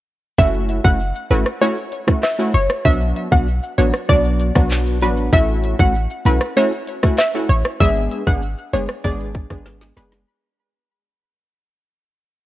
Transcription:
0.38 F#1 A3 C#4 E4 F#4 E5, kick, shaker
0.54 shaker
0.69 closed hi-hat, shaker
0.84 F#1 A3 C#4 E4 F#4 F#5, kick, shaker
1.00 shaker
1.15 shaker
1.31 G#1 A3 C#4 E4 F#4 B4, closed hi-hat, shaker
1.46 cross-stick, shaker
1.61 A3 C#4 E4 F#4 C#5, shaker
1.77 shaker
1.92 closed hi-hat, shaker
2.08 A3 C#4 E4 F#4, kick, cross-stick, shaker
2.23 E5, cross-stick, clap, shaker
2.39 A3 C#4 E4 F#4, shaker
2.55 F#1 C#5, closed hi-hat, shaker
2.70 cross-stick, shaker
2.85 B1 F#3 B3 D4 F#4 E5, kick, shaker
3.01 shaker
3.17 closed hi-hat, shaker
3.31 B1 F#3 B3 D4 F#4 F#5, kick, shaker
3.47 shaker
3.63 shaker
3.78 A1 F#3 B3 D4 F#4 C#5, closed hi-hat, shaker
3.94 cross-stick, shaker
4.09 B1 F#3 B3 D4 F#4 D5, kick, shaker
4.25 shaker
4.40 closed hi-hat, shaker
4.55 B1 F#3 B3 D4 F#4, kick, cross-stick, shaker
4.71 clap, shaker
4.86 shaker
5.02 A1 F#3 B3 D4 F#4 B4, closed hi-hat, shaker
5.17 shaker
5.33 A1 A3 C#4 E4 F#4 E5, kick, shaker
5.48 shaker
5.64 closed hi-hat, shaker
5.79 A1 A3 C#4 E4 F#4 F#5, kick, shaker
5.95 shaker
6.10 shaker
6.25 B1 A3 C#4 E4 F#4 B4, closed hi-hat, shaker
6.41 cross-stick, shaker
6.56 A3 C#4 E4 F#4 C#5, shaker
6.72 shaker
6.87 closed hi-hat, shaker
7.03 A3 C#4 E4 F#4, kick, cross-stick, shaker
7.18 E5, cross-stick, clap, shaker
7.34 A3 C#4 E4 F#4, shaker
7.49 A1 C#5, closed hi-hat, shaker
7.65 cross-stick, shaker
7.80 G#1 G#3 B3 D4 G#4 E5, kick, shaker
7.96 shaker
8.11 closed hi-hat, shaker
8.26 G#1 G#3 B3 D4 G#4 F#5, kick, shaker
8.42 shaker
8.58 shaker
8.73 F#1 G#3 B3 D4 G#4 C#5, closed hi-hat, shaker
8.89 cross-stick, shaker
9.04 G#1 G#3 B3 D4 G#4 D5, kick, shaker
9.20 shaker
9.35 kick, closed hi-hat, shaker
9.50 G#1 G#3 B3 D4 G#4, kick, cross-stick, shaker
9.66 snare, shaker
9.81 snare, shaker
9.96 F#1 G#3 B3 D4 G#4 B4, snare, closed hi-hat, shaker
10.12 snare, shaker

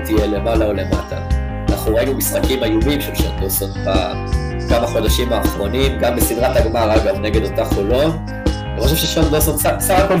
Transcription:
Already playing: D#2 C3 C4 G4
0.08 D#4
0.17 C2 G4, kick, snare, closed hi-hat
0.36 C2 D#4
0.55 F1 F2, kick, closed hi-hat
0.74 F1 G#3
0.92 F4, kick, snare, closed hi-hat
1.01 G4
1.11 F1 C4
1.30 C2 G#3, kick, closed hi-hat
1.49 G#1 C4
1.67 A#1 G4, kick, snare, closed hi-hat
1.86 G#1 G#2, kick
2.06 G#2, closed hi-hat
2.25 C4
2.43 G#4, kick, snare, closed hi-hat
2.62 G#1 C#4
2.72 D#4
2.81 C4, kick, closed hi-hat
2.99 D#4
3.18 C2 G#4, kick, snare, closed hi-hat
3.37 G1 G2, kick
3.56 G1 G2, closed hi-hat
3.75 G1 B3
3.94 G4, kick, snare, closed hi-hat
4.13 G1 F4
4.32 D2 B3, kick, closed hi-hat
4.51 B1 F4
4.69 G1 F4, kick, snare, closed hi-hat
4.79 G4
4.87 A1 F4
5.07 C2 C3, kick, closed hi-hat
5.26 C4
5.45 F4, kick, snare, closed hi-hat
5.54 G4
5.64 D#2 D#4
5.83 C4, kick, closed hi-hat
6.01 C#4
6.11 D#4
6.20 C2 G4, kick, snare, closed hi-hat
6.39 C2 C#4
6.48 D#4
6.57 F1 F2, kick, closed hi-hat
6.76 F1 G#3
6.95 G4, kick, snare, closed hi-hat
7.14 F1 C4
7.33 C2 G#3, kick, closed hi-hat
7.52 G#1 C4
7.71 A#1 G4, kick, snare, closed hi-hat
7.89 G#1 G#2, kick
8.09 G#2, closed hi-hat
8.28 C4
8.46 G#2 G#4, kick, snare, closed hi-hat
8.66 C2 D#4
8.85 C4, kick, closed hi-hat
9.04 D#4
9.22 G#1 G#4, kick, snare, closed hi-hat
9.41 G1 G2, kick
9.60 G1 G2, closed hi-hat
9.79 G1 B3, open hi-hat
9.98 G4, kick, snare, closed hi-hat

